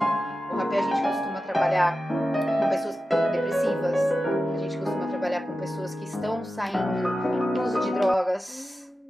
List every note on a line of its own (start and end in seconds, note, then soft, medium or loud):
0.00 0.52 D2 medium
0.00 0.76 F5 medium
0.00 0.76 G#5 medium
0.00 0.79 C6 medium
0.52 1.53 G#3 soft
0.52 1.52 A#3 soft
0.52 1.53 F4 soft
0.78 0.92 A#5 medium
0.91 1.05 G5 medium
1.04 1.53 D5 medium
1.04 1.53 F5 medium
1.04 1.56 G#5 medium
1.55 2.07 D#2 medium
1.55 2.31 D#5 medium
1.55 2.31 E5 medium
1.55 2.35 G5 medium
2.09 3.08 A#3 soft
2.09 3.08 C#4 soft
2.09 3.09 E4 soft
2.34 2.48 D#5 medium
2.48 2.61 E5 medium
2.62 2.86 D#5 medium
2.62 2.86 E5 medium
2.62 2.87 G5 medium
3.11 3.64 E2 medium
3.11 3.62 G#3 soft
3.11 3.63 B3 soft
3.11 3.63 E4 soft
3.11 3.24 G#4 medium
3.11 3.24 B4 medium
3.11 3.24 E5 loud
3.25 3.38 D#5 medium
3.37 3.51 B4 medium
3.52 3.66 C#5 medium
3.65 4.24 D#2 soft
3.65 4.22 G#3 soft
3.65 4.22 B3 soft
3.65 3.94 D#4 soft
3.65 3.94 G#4 soft
3.65 3.95 B4 medium
3.93 4.10 C#5 medium
4.11 4.26 B4 medium
4.24 4.84 D#2 soft
4.24 4.82 G3 soft
4.24 4.82 C#4 soft
4.24 4.82 E4 medium
4.24 4.82 G4 medium
4.24 4.85 A#4 medium
4.85 5.30 G#3 soft
4.85 6.41 B3 soft
4.85 6.41 D#4 soft
4.85 6.44 G#4 medium
5.48 5.94 D#3 soft
6.13 6.55 G#2 soft
6.74 7.24 B1 medium
6.74 7.01 F#5 medium
6.89 7.17 F#4 soft
7.05 7.35 D#6 soft
7.24 7.74 F#3 soft
7.24 7.74 B3 soft
7.24 7.74 D#4 medium
7.24 7.53 F#5 soft
7.41 7.70 D#6 soft
7.58 7.87 F#5 soft
7.75 8.14 F#3 soft
7.75 8.14 B3 soft
7.75 8.14 D#4 soft
7.75 8.04 D#6 medium
7.92 8.14 F#5 soft
8.09 8.14 D#6 medium